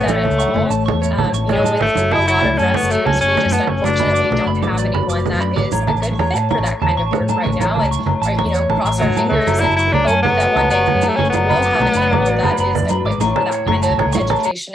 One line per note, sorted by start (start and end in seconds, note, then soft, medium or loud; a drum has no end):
0.00 0.54 A3 medium
0.00 0.70 C#4 medium
0.00 0.86 C#5 medium
0.00 maracas soft
0.06 0.26 A1 loud
0.06 1.00 A2 medium
0.06 0.70 A3 medium
0.06 0.21 C#5 medium
0.06 high conga medium
0.06 maracas medium
0.25 low conga medium
0.30 0.44 C#2 medium
0.30 low conga soft
0.30 maracas soft
0.39 0.53 C#6 medium
0.39 maracas medium
0.48 high conga medium
0.54 0.61 F#1 medium
0.54 2.43 A3 medium
0.54 low conga medium
0.70 0.89 A1 medium
0.70 1.94 C#4 medium
0.70 0.85 A5 medium
0.70 maracas medium
0.86 1.94 C#5 medium
0.86 1.00 C#6 medium
0.86 high conga medium
0.86 low conga medium
0.93 1.13 E2 medium
1.01 1.47 A2 medium
1.01 1.16 C#5 medium
1.01 maracas medium
1.17 1.23 A1 medium
1.17 1.32 A5 medium
1.17 low conga medium
1.26 high conga medium
1.26 low conga soft
1.32 1.58 A1 medium
1.32 1.48 C#6 medium
1.32 maracas medium
1.47 1.63 C#3 medium
1.47 1.64 C#5 medium
1.47 low conga medium
1.47 maracas soft
1.52 1.79 G#3 medium
1.56 1.76 A2 medium
1.63 1.79 D3 medium
1.63 1.79 A5 medium
1.63 high conga medium
1.63 maracas medium
1.79 1.87 G#1 medium
1.79 1.94 E3 medium
1.79 2.14 A3 medium
1.79 1.95 C#6 medium
1.79 low conga loud
1.89 maracas soft
1.95 2.15 F#1 medium
1.95 2.87 F#3 medium
1.95 2.11 C#5 medium
1.95 high conga loud
1.95 maracas medium
2.11 2.27 E4 loud
2.11 2.26 A5 medium
2.11 low conga medium
2.18 2.38 F#1 medium
2.18 low conga soft
2.18 maracas soft
2.27 2.59 E4 loud
2.27 2.41 C#6 medium
2.27 maracas loud
2.35 high conga medium
2.42 2.56 C#2 medium
2.42 3.35 A3 medium
2.42 2.57 C#5 medium
2.42 low conga medium
2.58 2.72 F#2 medium
2.58 2.77 C#4 medium
2.58 3.51 C#4 medium
2.58 2.73 A5 medium
2.58 maracas medium
2.74 2.92 B3 medium
2.74 3.68 A4 medium
2.74 2.89 C#6 medium
2.74 high conga medium
2.74 low conga medium
2.83 2.95 F#1 medium
2.87 3.81 F#3 medium
2.87 3.07 A3 medium
2.87 maracas medium
3.06 3.19 C#2 medium
3.06 3.20 C#4 medium
3.06 3.20 A5 medium
3.06 low conga medium
3.14 high conga medium
3.14 low conga soft
3.21 3.34 F#1 medium
3.21 3.54 C#4 loud
3.21 3.36 C#6 medium
3.21 maracas loud
3.35 3.84 A3 medium
3.35 3.52 C#5 medium
3.35 low conga medium
3.35 maracas soft
3.45 3.58 F#2 medium
3.51 3.71 B3 medium
3.51 3.82 C#4 medium
3.51 3.67 A5 medium
3.51 high conga medium
3.51 maracas medium
3.67 3.82 F#1 medium
3.67 3.86 C#4 medium
3.67 3.86 A4 medium
3.67 3.83 C#6 medium
3.67 low conga medium
3.78 maracas soft
3.84 4.03 F#1 loud
3.84 4.76 F#3 medium
3.84 4.30 A3 medium
3.84 4.47 D4 medium
3.84 4.45 D4 soft
3.84 5.71 F#4 medium
3.84 4.61 B4 medium
3.84 3.98 D5 medium
3.84 high conga medium
3.84 low conga soft
3.84 maracas medium
3.93 maracas soft
4.00 4.14 B5 medium
4.00 low conga medium
4.07 4.20 F#1 medium
4.15 4.29 D6 medium
4.15 maracas medium
4.24 high conga medium
4.31 4.37 B1 medium
4.31 5.25 A3 medium
4.31 low conga medium
4.46 4.66 F#1 medium
4.46 5.38 D4 medium
4.46 4.61 B5 medium
4.55 maracas soft
4.62 5.55 B4 medium
4.62 4.77 D6 medium
4.62 high conga loud
4.62 maracas soft
4.71 4.90 A1 medium
4.77 5.70 F#3 medium
4.77 4.93 D5 medium
4.77 maracas medium
4.94 5.00 F#1 medium
4.94 5.08 B5 medium
4.94 low conga medium
5.03 high conga medium
5.03 low conga soft
5.08 5.34 F#1 medium
5.08 5.24 D6 medium
5.08 maracas medium
5.18 low conga soft
5.18 maracas soft
5.25 6.20 A3 medium
5.25 muted clean electric guitar stroke medium
5.25 low conga medium
5.25 maracas soft
5.32 5.52 F#2 medium
5.32 low conga soft
5.32 maracas soft
5.39 5.69 D4 medium
5.39 5.55 B5 medium
5.56 5.62 G#1 medium
5.56 5.70 B4 medium
5.56 5.71 D6 medium
5.56 low conga medium
5.56 maracas soft
5.72 5.91 A1 medium
5.72 6.65 A2 medium
5.72 5.87 C#5 medium
5.72 high conga medium
5.72 low agogo medium
5.72 maracas loud
5.87 6.02 A5 medium
5.87 low conga medium
5.87 low agogo medium
5.94 6.14 A1 medium
5.94 maracas soft
6.02 6.17 C#6 medium
6.02 maracas medium
6.12 high conga medium
6.18 6.31 E2 loud
6.18 7.11 A3 medium
6.18 6.33 C#5 medium
6.18 low conga medium
6.18 low agogo medium
6.33 6.48 A2 medium
6.33 7.28 C#4 medium
6.33 6.48 A5 medium
6.33 maracas loud
6.49 7.44 C#5 medium
6.49 6.65 C#6 medium
6.49 high conga medium
6.49 low conga medium
6.49 low agogo medium
6.58 6.71 A1 medium
6.65 7.59 A2 medium
6.65 maracas medium
6.81 6.94 E2 medium
6.81 6.96 A5 medium
6.81 low conga medium
6.81 low agogo medium
6.89 high conga medium
6.89 low conga soft
6.97 7.10 A1 medium
6.97 7.12 C#6 medium
6.97 low agogo medium
7.11 8.06 A3 medium
7.11 7.27 C#5 medium
7.11 low conga medium
7.11 maracas soft
7.20 7.33 A2 medium
7.29 8.23 C#4 medium
7.29 7.43 A5 medium
7.29 high conga medium
7.29 low agogo medium
7.29 maracas medium
7.44 7.57 A1 medium
7.44 8.38 C#5 medium
7.44 7.58 C#6 medium
7.44 low conga medium
7.53 maracas soft
7.59 7.79 A1 loud
7.59 8.54 A2 medium
7.59 7.74 C#5 medium
7.59 high conga medium
7.59 low agogo medium
7.59 maracas medium
7.75 7.89 A5 medium
7.75 low conga medium
7.75 low agogo medium
7.82 7.96 C#2 medium
7.82 low conga soft
7.82 maracas soft
7.91 8.05 C#6 medium
7.91 maracas medium
7.99 high conga medium
8.06 8.12 F#1 medium
8.06 9.01 A3 medium
8.06 low conga medium
8.06 low agogo medium
8.21 8.41 A1 medium
8.21 9.14 C#4 medium
8.21 8.36 A5 medium
8.21 maracas medium
8.37 9.29 C#5 medium
8.37 8.52 C#6 medium
8.37 high conga medium
8.37 low conga medium
8.37 low agogo medium
8.45 8.65 E2 medium
8.54 9.48 A2 medium
8.54 8.68 C#5 medium
8.54 maracas medium
8.68 8.75 A1 loud
8.68 8.84 A5 medium
8.68 low conga medium
8.68 low agogo medium
8.77 high conga medium
8.77 low conga soft
8.85 9.09 A1 medium
8.85 8.99 C#6 medium
8.85 low agogo medium
8.85 maracas medium
8.98 9.28 F#3 medium
8.98 9.92 A3 medium
8.98 9.15 C#5 medium
8.98 low conga medium
8.98 maracas soft
9.08 9.27 A2 medium
9.15 9.45 C#4 medium
9.15 9.30 A5 medium
9.15 high conga medium
9.15 low agogo medium
9.15 maracas medium
9.29 9.38 C#2 medium
9.29 9.61 A3 medium
9.29 9.44 C#5 medium
9.29 9.46 C#6 medium
9.29 low conga medium
9.41 maracas soft
9.45 9.66 F#1 medium
9.45 10.40 F#3 medium
9.45 9.62 C#5 medium
9.45 high conga medium
9.45 low agogo medium
9.45 maracas medium
9.60 9.76 E4 loud
9.60 low conga medium
9.64 9.78 A5 medium
9.64 low agogo medium
9.70 9.89 F#1 medium
9.70 low conga soft
9.70 maracas soft
9.76 9.94 E4 loud
9.76 9.93 C#6 medium
9.76 maracas medium
9.87 high conga medium
9.92 10.06 C#2 loud
9.92 10.85 A3 medium
9.92 10.08 D4 loud
9.92 10.09 C#5 medium
9.92 low conga medium
9.92 low agogo medium
10.06 10.21 F#2 medium
10.06 10.22 C#4 loud
10.06 11.01 C#4 medium
10.06 10.24 A5 medium
10.06 maracas medium
10.23 10.67 B3 loud
10.23 11.17 A4 medium
10.23 10.40 C#6 medium
10.23 high conga loud
10.23 low conga loud
10.23 low agogo medium
10.31 10.45 F#1 medium
10.40 11.31 F#3 medium
10.40 maracas medium
10.56 10.69 C#2 medium
10.56 10.70 A5 medium
10.56 low conga medium
10.56 low agogo medium
10.64 high conga medium
10.64 low conga soft
10.70 10.84 F#1 medium
10.70 11.10 B3 loud
10.70 10.87 C#6 medium
10.70 low agogo medium
10.70 maracas medium
10.86 11.79 A3 medium
10.86 11.02 C#5 medium
10.86 low conga loud
10.86 maracas soft
10.95 11.08 F#2 medium
11.02 11.32 C#4 medium
11.02 11.17 A5 medium
11.02 high conga medium
11.02 low agogo medium
11.02 maracas medium
11.08 11.17 A3 medium
11.15 11.31 F#1 medium
11.15 11.29 C#4 medium
11.15 12.11 A4 medium
11.15 11.33 C#6 medium
11.15 low conga loud
11.25 maracas soft
11.30 11.53 F#1 loud
11.30 12.24 F#3 medium
11.30 12.83 B3 medium
11.30 maracas medium
11.34 11.48 D5 medium
11.34 high conga loud
11.34 low conga soft
11.34 low agogo medium
11.50 11.64 B5 medium
11.50 low conga loud
11.50 low agogo medium
11.56 11.70 F#1 medium
11.56 maracas soft
11.63 11.80 D6 medium
11.63 low conga soft
11.63 maracas medium
11.71 high conga medium
11.71 maracas soft
11.79 11.86 B1 medium
11.79 13.04 A3 medium
11.79 low conga medium
11.79 low agogo medium
11.79 maracas soft
11.87 maracas soft
11.94 12.15 F#1 medium
11.94 13.17 D4 medium
11.94 12.11 B5 medium
11.94 maracas medium
12.02 maracas soft
12.11 13.18 B4 medium
12.11 12.26 D6 medium
12.11 high conga loud
12.11 low conga loud
12.11 low agogo medium
12.19 12.38 A1 medium
12.19 low conga soft
12.25 12.72 F#3 medium
12.25 12.42 D5 medium
12.25 low conga soft
12.25 maracas medium
12.43 12.49 F#1 loud
12.43 12.57 B5 medium
12.43 low conga medium
12.43 low agogo medium
12.52 high conga medium
12.52 low conga soft
12.58 12.82 F#1 medium
12.58 12.73 B5 medium
12.58 low conga soft
12.58 low agogo medium
12.58 maracas medium
12.67 low conga soft
12.73 12.88 E3 medium
12.73 12.89 D5 medium
12.73 low conga medium
12.81 13.00 F#2 medium
12.81 low conga soft
12.89 13.05 F#3 medium
12.89 13.04 B5 medium
12.89 high conga medium
12.89 low conga soft
12.89 low agogo medium
12.89 maracas medium
13.04 13.11 G#1 medium
13.04 13.21 G#3 medium
13.04 13.20 D6 medium
13.12 low conga soft
13.12 maracas soft
13.18 13.32 A1 loud
13.18 14.14 A2 medium
13.18 14.15 C#4 medium
13.18 13.68 E4 medium
13.18 13.35 C#6 medium
13.18 high conga medium
13.18 low conga soft
13.18 low agogo medium
13.18 maracas loud
13.23 13.84 C#5 medium
13.36 13.50 A5 medium
13.36 low conga medium
13.36 low agogo medium
13.51 13.65 C#5 medium
13.51 maracas loud
13.60 low conga soft
13.66 13.86 F#1 loud
13.66 14.52 A3 medium
13.66 14.00 E4 medium
13.66 13.82 C#6 loud
13.66 high conga medium
13.66 low conga medium
13.66 low agogo medium
13.76 low conga soft
13.83 14.16 C#5 medium
13.83 13.97 A5 medium
13.83 maracas loud
13.89 13.96 C#2 medium
13.98 14.04 A1 medium
13.98 14.15 E4 medium
13.98 14.13 C#5 medium
13.98 low conga loud
13.98 low agogo medium
14.06 14.19 C#2 medium
14.13 14.52 A2 medium
14.13 14.52 C#4 medium
14.13 14.52 E4 medium
14.13 14.52 C#5 medium
14.13 14.28 C#6 loud
14.13 high conga loud
14.13 maracas loud
14.21 14.34 A1 medium
14.30 14.44 A5 medium
14.30 low conga loud
14.30 low agogo medium
14.36 maracas soft
14.43 14.52 C#5 medium
14.43 low conga soft
14.43 low agogo medium
14.43 maracas loud